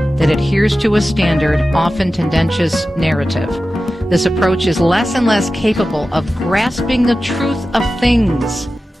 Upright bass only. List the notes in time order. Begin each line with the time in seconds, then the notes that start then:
Already playing: C#2
0.34 C#2
0.85 C#2
1.48 C#2
1.98 F#2
2.36 F#2
2.87 F#2
3.00 F#2
3.50 F#2
4.01 F#2
4.26 E2
4.77 F#2
6.03 F#2
6.28 E2
6.78 F#2
8.04 B1
8.55 A1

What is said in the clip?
that adheres to a standard, often tendentious narrative. This approach is less and less capable of grasping the truth of things